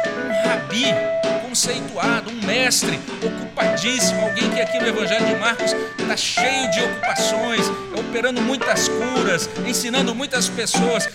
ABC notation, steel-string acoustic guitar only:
X:1
M:4/4
L:1/8
Q:"Swing" 1/4=151
K:G
V:1 name="Steel-string acoustic guitar"
[D,^G,B,E^G] z [D,G,B,EG] z [D,G,B,EG] z [D,G,B,EG] z | [^C,E,A,^CG] z [C,E,A,CG] z [C,E,A,CG] z [C,E,A,CG] z | [D,F,A,DF] z [D,F,A,DF] z [D,F,A,DF] z [D,F,A,DF] z | [D,A,CFA] z [D,A,CFA] z [D,A,CFA] z [D,A,CFA] z |
[G,B,DA] z [G,B,DA] z [G,B,DA] z [G,B,DA] z | [D,A,CFA] z [D,A,CFA] z [D,A,CFA] z [D,A,CFA] z | [D,F,B,DG] z [D,F,B,DG] z [D,F,B,DG] z [D,F,B,DG] z |]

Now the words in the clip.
um rabi, conceituado, um mestre ocupadíssimo, alguém que aqui no Evangelho de Marcos está cheio de ocupações, é, operando muitas curas, ensinando muitas pessoas.